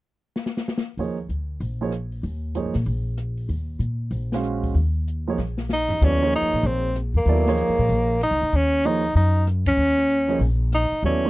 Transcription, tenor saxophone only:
0, 0, Header, 1, 2, 480
1, 0, Start_track
1, 0, Tempo, 314465
1, 1487, Time_signature, 4, 2, 24, 8
1, 17241, End_track
2, 0, Start_track
2, 0, Title_t, "Tenor saxophone"
2, 0, Program_c, 0, 66
2, 8746, Note_on_c, 0, 63, 83
2, 9221, Note_on_c, 0, 61, 87
2, 9244, Note_off_c, 0, 63, 0
2, 9677, Note_off_c, 0, 61, 0
2, 9702, Note_on_c, 0, 63, 97
2, 10171, Note_on_c, 0, 60, 83
2, 10194, Note_off_c, 0, 63, 0
2, 10632, Note_off_c, 0, 60, 0
2, 10949, Note_on_c, 0, 58, 87
2, 12488, Note_off_c, 0, 58, 0
2, 12565, Note_on_c, 0, 63, 93
2, 13063, Note_on_c, 0, 61, 88
2, 13086, Note_off_c, 0, 63, 0
2, 13519, Note_on_c, 0, 63, 98
2, 13542, Note_off_c, 0, 61, 0
2, 13976, Note_off_c, 0, 63, 0
2, 13985, Note_on_c, 0, 63, 87
2, 14424, Note_off_c, 0, 63, 0
2, 14769, Note_on_c, 0, 61, 95
2, 15920, Note_off_c, 0, 61, 0
2, 16399, Note_on_c, 0, 63, 85
2, 16830, Note_off_c, 0, 63, 0
2, 16872, Note_on_c, 0, 61, 78
2, 17241, Note_off_c, 0, 61, 0
2, 17241, End_track
0, 0, End_of_file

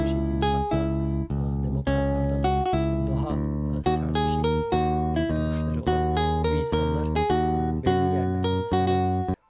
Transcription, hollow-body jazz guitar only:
0, 0, Header, 1, 2, 480
1, 0, Start_track
1, 0, Tempo, 570885
1, 1572, Time_signature, 7, 3, 24, 8
1, 7856, End_track
2, 0, Start_track
2, 0, Title_t, "Hollow-body jazz guitar"
2, 0, Program_c, 0, 26
2, 0, Note_on_c, 0, 64, 77
2, 341, Note_off_c, 0, 64, 0
2, 356, Note_on_c, 0, 68, 89
2, 598, Note_on_c, 0, 64, 67
2, 612, Note_off_c, 0, 68, 0
2, 1052, Note_off_c, 0, 64, 0
2, 1570, Note_on_c, 0, 61, 74
2, 2053, Note_on_c, 0, 66, 79
2, 2066, Note_off_c, 0, 61, 0
2, 2221, Note_off_c, 0, 66, 0
2, 2232, Note_on_c, 0, 66, 57
2, 2292, Note_off_c, 0, 66, 0
2, 2296, Note_on_c, 0, 64, 69
2, 2981, Note_off_c, 0, 64, 0
2, 3246, Note_on_c, 0, 66, 85
2, 3311, Note_off_c, 0, 66, 0
2, 3493, Note_on_c, 0, 68, 79
2, 3731, Note_off_c, 0, 68, 0
2, 3734, Note_on_c, 0, 70, 83
2, 3969, Note_on_c, 0, 66, 79
2, 3980, Note_off_c, 0, 70, 0
2, 4336, Note_off_c, 0, 66, 0
2, 4339, Note_on_c, 0, 64, 69
2, 4458, Note_off_c, 0, 64, 0
2, 4458, Note_on_c, 0, 63, 84
2, 4815, Note_off_c, 0, 63, 0
2, 4939, Note_on_c, 0, 66, 84
2, 5182, Note_off_c, 0, 66, 0
2, 5185, Note_on_c, 0, 68, 79
2, 5414, Note_off_c, 0, 68, 0
2, 5417, Note_on_c, 0, 70, 77
2, 5638, Note_off_c, 0, 70, 0
2, 5661, Note_on_c, 0, 70, 80
2, 6016, Note_off_c, 0, 70, 0
2, 6020, Note_on_c, 0, 68, 83
2, 6135, Note_on_c, 0, 66, 89
2, 6139, Note_off_c, 0, 68, 0
2, 6467, Note_off_c, 0, 66, 0
2, 6617, Note_on_c, 0, 66, 91
2, 7099, Note_on_c, 0, 70, 77
2, 7107, Note_off_c, 0, 66, 0
2, 7341, Note_off_c, 0, 70, 0
2, 7341, Note_on_c, 0, 66, 80
2, 7447, Note_off_c, 0, 66, 0
2, 7462, Note_on_c, 0, 66, 76
2, 7856, Note_off_c, 0, 66, 0
2, 7856, End_track
0, 0, End_of_file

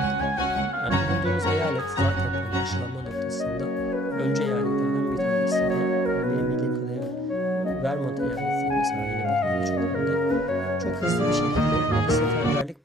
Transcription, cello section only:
0, 0, Header, 1, 2, 480
1, 0, Start_track
1, 0, Key_signature, 6, "major"
1, 0, Tempo, 354610
1, 1232, Time_signature, 6, 3, 24, 8
1, 17072, End_track
2, 0, Start_track
2, 0, Title_t, "Cello section"
2, 0, Program_c, 0, 48
2, 41, Note_on_c, 0, 37, 35
2, 137, Note_off_c, 0, 37, 0
2, 281, Note_on_c, 0, 37, 34
2, 376, Note_off_c, 0, 37, 0
2, 513, Note_on_c, 0, 37, 53
2, 609, Note_off_c, 0, 37, 0
2, 757, Note_on_c, 0, 37, 40
2, 852, Note_off_c, 0, 37, 0
2, 1233, Note_on_c, 0, 42, 56
2, 1328, Note_off_c, 0, 42, 0
2, 1459, Note_on_c, 0, 42, 36
2, 1557, Note_off_c, 0, 42, 0
2, 1706, Note_on_c, 0, 42, 37
2, 1803, Note_off_c, 0, 42, 0
2, 1950, Note_on_c, 0, 42, 48
2, 2047, Note_off_c, 0, 42, 0
2, 2195, Note_on_c, 0, 42, 35
2, 2291, Note_off_c, 0, 42, 0
2, 2683, Note_on_c, 0, 42, 43
2, 2779, Note_off_c, 0, 42, 0
2, 2921, Note_on_c, 0, 42, 30
2, 3017, Note_off_c, 0, 42, 0
2, 3171, Note_on_c, 0, 42, 29
2, 3266, Note_off_c, 0, 42, 0
2, 3410, Note_on_c, 0, 42, 38
2, 3506, Note_off_c, 0, 42, 0
2, 3657, Note_on_c, 0, 42, 29
2, 3752, Note_off_c, 0, 42, 0
2, 14920, Note_on_c, 0, 53, 62
2, 15144, Note_off_c, 0, 53, 0
2, 15162, Note_on_c, 0, 50, 55
2, 15636, Note_off_c, 0, 50, 0
2, 15641, Note_on_c, 0, 51, 70
2, 16112, Note_off_c, 0, 51, 0
2, 16122, Note_on_c, 0, 44, 59
2, 16356, Note_off_c, 0, 44, 0
2, 16360, Note_on_c, 0, 46, 54
2, 16828, Note_off_c, 0, 46, 0
2, 16841, Note_on_c, 0, 50, 60
2, 16936, Note_off_c, 0, 50, 0
2, 17072, End_track
0, 0, End_of_file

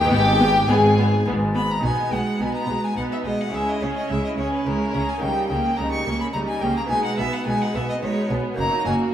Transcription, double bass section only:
0, 0, Header, 1, 2, 480
1, 0, Start_track
1, 0, Key_signature, 5, "minor"
1, 0, Tempo, 571973
1, 88, Time_signature, 3, 2, 24, 8
1, 2967, Tempo, 561272
1, 7753, End_track
2, 0, Start_track
2, 0, Title_t, "Double bass section"
2, 0, Program_c, 0, 48
2, 90, Note_on_c, 0, 32, 91
2, 517, Note_off_c, 0, 32, 0
2, 575, Note_on_c, 0, 32, 81
2, 1003, Note_off_c, 0, 32, 0
2, 1060, Note_on_c, 0, 32, 79
2, 1484, Note_off_c, 0, 32, 0
2, 1540, Note_on_c, 0, 35, 44
2, 1607, Note_off_c, 0, 35, 0
2, 1779, Note_on_c, 0, 35, 37
2, 1846, Note_off_c, 0, 35, 0
2, 2017, Note_on_c, 0, 35, 41
2, 2084, Note_off_c, 0, 35, 0
2, 2256, Note_on_c, 0, 35, 39
2, 2323, Note_off_c, 0, 35, 0
2, 2495, Note_on_c, 0, 35, 42
2, 2562, Note_off_c, 0, 35, 0
2, 2731, Note_on_c, 0, 35, 39
2, 2798, Note_off_c, 0, 35, 0
2, 2969, Note_on_c, 0, 37, 48
2, 3037, Note_off_c, 0, 37, 0
2, 3209, Note_on_c, 0, 37, 39
2, 3278, Note_off_c, 0, 37, 0
2, 3451, Note_on_c, 0, 37, 43
2, 3519, Note_off_c, 0, 37, 0
2, 3689, Note_on_c, 0, 37, 42
2, 3757, Note_off_c, 0, 37, 0
2, 3931, Note_on_c, 0, 37, 42
2, 3999, Note_off_c, 0, 37, 0
2, 4172, Note_on_c, 0, 37, 41
2, 4240, Note_off_c, 0, 37, 0
2, 4410, Note_on_c, 0, 37, 51
2, 4479, Note_off_c, 0, 37, 0
2, 4651, Note_on_c, 0, 37, 42
2, 4719, Note_off_c, 0, 37, 0
2, 4892, Note_on_c, 0, 37, 46
2, 4960, Note_off_c, 0, 37, 0
2, 5131, Note_on_c, 0, 37, 43
2, 5199, Note_off_c, 0, 37, 0
2, 5369, Note_on_c, 0, 37, 45
2, 5437, Note_off_c, 0, 37, 0
2, 5609, Note_on_c, 0, 37, 41
2, 5678, Note_off_c, 0, 37, 0
2, 5847, Note_on_c, 0, 35, 51
2, 5915, Note_off_c, 0, 35, 0
2, 6089, Note_on_c, 0, 35, 43
2, 6158, Note_off_c, 0, 35, 0
2, 6328, Note_on_c, 0, 35, 47
2, 6397, Note_off_c, 0, 35, 0
2, 6568, Note_on_c, 0, 35, 49
2, 6637, Note_off_c, 0, 35, 0
2, 6808, Note_on_c, 0, 35, 49
2, 6877, Note_off_c, 0, 35, 0
2, 7046, Note_on_c, 0, 35, 48
2, 7115, Note_off_c, 0, 35, 0
2, 7288, Note_on_c, 0, 30, 57
2, 7356, Note_off_c, 0, 30, 0
2, 7528, Note_on_c, 0, 30, 51
2, 7596, Note_off_c, 0, 30, 0
2, 7753, End_track
0, 0, End_of_file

